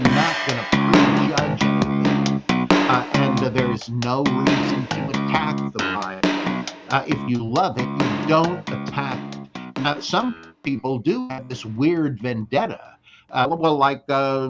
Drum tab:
CC |x---------------|----------------|----------------|----------------|
HH |xxxxxxxxxxxxxxxx|xxxxxxxxxxxxxxxx|xxxxxxxxxxxxxxxx|xxxxxxxxxxxxxxxx|
SD |----o----o--o---|----o-----o-o---|----o----o--o---|----o-----o-o---|
BD |o-----o-o-------|o-------o-------|o-----o-o-------|o-----o-o-------|